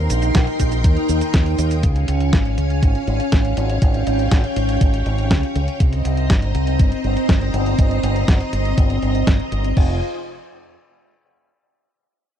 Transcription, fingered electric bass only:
0.10 A#1
0.35 A#1
0.60 A#1
0.84 D#2
1.09 D#2
1.34 D#2
1.59 D#2
1.84 C#2
2.08 C#2
2.33 G#1
2.58 C#2
2.83 G#1
3.07 G#1
3.32 G#1
3.57 G#1
3.82 G#1
4.07 G#1
4.32 G#1
4.56 G#1
4.81 G#1
5.06 G#1
5.31 C#2
5.56 C#2
5.80 C2
6.05 C2
6.30 G1
6.55 C2
6.79 G1
7.04 G1
7.29 G1
7.54 G1
7.79 G1
8.03 G1
8.28 G1
8.53 G1
8.78 G1
9.02 G1
9.27 G1
9.52 G1
9.77 F1

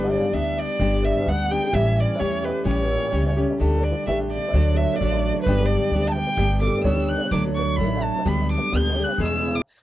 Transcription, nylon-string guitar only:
Already playing: G2 D3 G3 B3 D4 G4
0.33 G3 B3 D4 G4
0.80 G2 D3 G3 B3 D4 G4
1.27 G3 B3 D4 G4
1.51 G3 B3 D4 G4
1.72 A2 E3 G3 C#4 G4
2.18 E3 G3 C#4 G4
2.65 A2 E3 G3 C#4 G4
3.10 E3 G3 C#4 G4
3.37 G3 C#4 G4
3.60 D3 A3 D4 G4
4.06 D3 A3 D4 G4
4.54 D3 A3 D4 F#4
5.00 D3 A3 D4 F#4
5.47 G2 D3 G3 B3 D4 G4
5.94 G3 B3 D4 G4
6.37 G2 D3 G3 B3 D4 G4
6.84 G3 B3 D4 G4
7.31 D3 F#3 A3 D4 F#4
7.78 F#3 A3 D4 F#4
8.25 D3 G3 B3 G4
8.72 D3 G3 B3 G4
8.97 G3 B3 G4
9.19 E2 B2 E3 G#3 B3 G#4

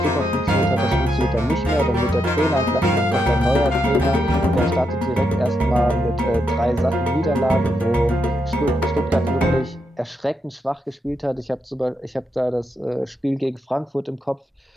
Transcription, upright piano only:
Already playing: F3 F4 F5
0.18 G#3 G#4 C5
0.48 F3 F4 F5
0.76 A#3 A#4 C#5
0.91 F3 F4 F5
1.20 F3 F4 F5
1.50 G#3 G#4 C5
1.80 G3 G4 A#4
1.94 G3 G4 A#4
2.24 F3 F4 F5
2.53 G#3 G#4 C5
2.82 F3 F4 F5
3.11 A#3 A#4 C#5
3.26 F3 F4 F5
3.55 F3 F4 F5
3.85 G#3 G#4 C5
4.14 G3 G4 A#4
4.29 G3 G4 A#4
4.59 F3 F4 F5
4.88 G#3 G#4 C5
5.17 A#3 A#4 C#5
5.47 A#3 A#4 C#5
5.75 F3 F4 F5
5.90 F3 F4 F5
6.20 G#3 G#4 C5
6.49 A#3 A#4 C#5
6.78 A#3 A#4 C#5
6.93 F3 F4 F5
7.22 G#3 G#4 C5
7.51 A#3 A#4 C#5
7.80 A#3 A#4 C#5
8.10 F3 F4 F5
8.24 F3 F4 F5
8.54 G#3 G#4 C5
8.83 A#3 A#4 C#5
9.12 A#3 A#4 C#5
9.27 F3 F4 F5
9.41 F3 C4 D#4 F4 G#4 C5

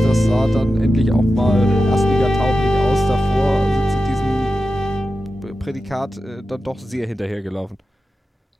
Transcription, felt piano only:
Already playing: A1 E2 A3 E4 A4
0.24 E4
0.55 A3
0.83 E2
1.13 A3
1.44 G2
1.51 G3
1.58 A#3
1.66 G4
1.72 A4
1.79 G5

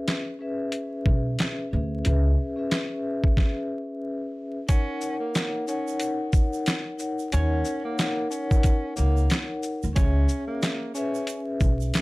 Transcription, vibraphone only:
Already playing: C#4 G#4 B4 E5
0.39 C#4 G#4 B4 E5
1.71 C#4 G#4 B4 E5
2.04 C#4 G#4 B4 E5
2.56 C#4 G#4 B4 E5
2.70 C#4 G#4 B4 E5
4.67 D#4 A#4 C#5 F#5
5.67 D#4 A#4 C#5 F#5
6.97 D#4 A#4 C#5 F#5
7.33 D#4 A#4 C#5 F#5
7.81 D#4 A#4 C#5 F#5
7.99 D#4 A#4 C#5 F#5
9.93 C#4 G#4 C#5 E5
10.94 C#4 G#4 B4 E5

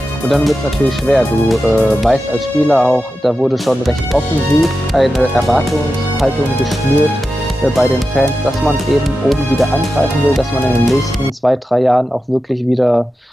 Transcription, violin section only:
Already playing: D#5
0.22 D#5
0.48 F5
0.73 D#5
1.25 G#5
1.51 F5
1.77 C#5
3.86 F#5
4.37 A#5
5.17 G#5
5.43 F#5
5.95 F#5
6.46 G#5
6.72 G#5
7.24 A#5
7.76 C6
8.02 G#5
8.55 A#5
9.34 G#5
9.59 G#5
10.11 A#5
10.37 G#5
10.89 C6
11.14 C#6

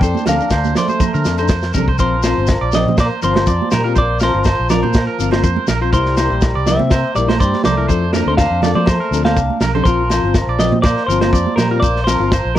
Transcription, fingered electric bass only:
0.01 F2
0.27 D2
0.50 D2
1.15 D3
1.25 F2
1.74 C2
1.99 A#1
2.38 G1
2.61 A#1
2.86 A#2
3.23 G1
3.47 F2
3.73 A#2
3.96 A#1
4.34 G1
4.60 A#1
4.84 A#2
5.20 G1
5.44 F2
5.69 A#1
5.92 C2
6.30 A#1
6.55 C2
6.80 C3
7.16 A#1
7.41 G2
7.66 C2
7.89 F2
8.26 D2
8.50 F2
8.75 F3
9.11 D2
9.36 C2
9.61 B1
9.85 A#1
10.23 G1
10.47 A#1
10.71 A#2
11.08 G1
11.33 F2
11.57 A#2
11.82 A#1
12.20 G1
12.45 A#1

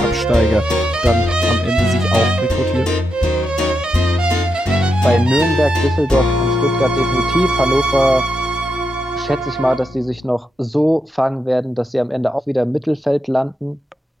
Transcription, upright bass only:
Already playing: C#2
0.33 D#2
1.05 F2
1.77 F#2
2.49 F2
3.21 D#2
3.93 F2
4.66 F#2
5.37 F2
6.10 A#1

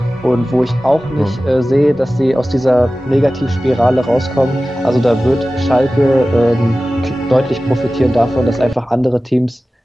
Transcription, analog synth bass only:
0.00 B2
0.34 E3
0.69 B2
1.03 D3
1.38 F#2
1.73 C#3
2.08 B2
2.43 F#2
2.78 F#2
3.13 B2
3.47 F#2
3.82 A2
4.17 F#2
4.52 C#3
4.87 B2
5.22 F#2
5.57 F#2
5.92 B2
6.27 F#2
6.61 A2
6.97 F#2
7.31 C#3
7.66 B2
8.01 F#2
8.36 F#2

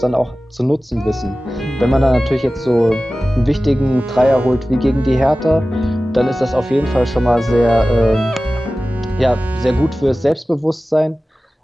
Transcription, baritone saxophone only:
0.93 D#3
2.24 E3
3.54 G#3
4.86 A3
6.17 F#3
7.47 G#3
8.13 G3
8.73 F3
8.77 F#3
10.04 F#3
10.08 E3

